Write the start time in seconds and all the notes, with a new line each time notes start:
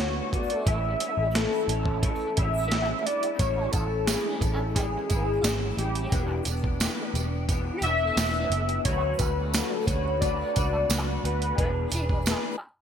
Already playing: D2 D3 C#5
0.00 A3 B3 F#4
0.31 A3 B3 F#4 D5, kick, closed hi-hat
0.50 closed hi-hat
0.65 A1 A2 E3 G#3 C#4 E4 E5, kick, closed hi-hat
0.99 G#3 C#4 E4, closed hi-hat
1.18 A1
1.33 A2 E3 C#4 E4 A4, snare, closed hi-hat
1.68 A1 C#4 E4, closed hi-hat
1.86 kick
2.02 E3 C#4 E4, kick, closed hi-hat
2.36 A1 G#3 C#4 E4 E5, kick, closed hi-hat
2.70 A2 E3 G#3 C#4 E4, snare, closed hi-hat
3.05 G#3 E4 D5, closed hi-hat
3.23 closed hi-hat
3.39 A1 A2 E3 G#3 C#4 E4 C#5, kick, closed hi-hat, tambourine
3.71 A1 C#4 E4 A4, kick, closed hi-hat, tambourine
4.06 A2 E3 G#3 C#4 E4 G#4, snare, closed hi-hat, tambourine
4.40 A1 C#4 E4 A4, kick, closed hi-hat, tambourine
4.75 E3 G#3 C#4 E4 G#4, kick, closed hi-hat, tambourine
5.09 G#1 G#3 C#4 E4, kick, closed hi-hat, tambourine
5.43 G#1 E3 G#3 C#4 E4, snare, closed hi-hat, tambourine
5.77 A1 G#3 C#4 E4 G4, closed hi-hat, tambourine
5.95 closed hi-hat
6.12 E1 E3 B3 D4 G4, kick, closed hi-hat, tambourine
6.45 E1 D4 G4, closed hi-hat, tambourine
6.49 B3
6.64 kick
6.80 E3 B3 D4 G4, snare, closed hi-hat, tambourine
7.14 E1 D4 G4, closed hi-hat, tambourine
7.18 B3
7.48 E3 B3 D4 G4, kick, closed hi-hat, tambourine
7.82 E1 B3 D4 G4 E5, closed hi-hat, tambourine
8.16 E1 E3 B3 D4 G4, snare, closed hi-hat, tambourine
8.50 F#1 B3 D4 G4, closed hi-hat
8.69 closed hi-hat
8.85 D2 D3 F#3 A3 D4 F#4 B4 C#5, kick, closed hi-hat, tambourine
9.18 D2 D4 F#4 B4, kick, closed hi-hat, tambourine
9.22 A3
9.53 D3 F#3 A3 D4 F#4 A4 B4, snare, closed hi-hat, tambourine
9.86 D2 D4 F#4 B4 C#5, kick, closed hi-hat, tambourine
9.90 A3
10.21 A3 D4 F#4 B4 D5, kick, closed hi-hat, tambourine
10.56 C#2 A3 D4 F#4 B4, kick, closed hi-hat, tambourine
10.89 C#2 F#3 A3 D4 F#4 B4, snare, closed hi-hat, tambourine
11.23 D2 A3 D4 F#4 B4, closed hi-hat
11.42 closed hi-hat
11.57 E1 E3 B3 D4 G#4 B4, kick, closed hi-hat
11.90 E1 D4 G#4 B4, closed hi-hat, tambourine
12.09 kick
12.25 E3 B3 D4 G#4 B4, snare, closed hi-hat, tambourine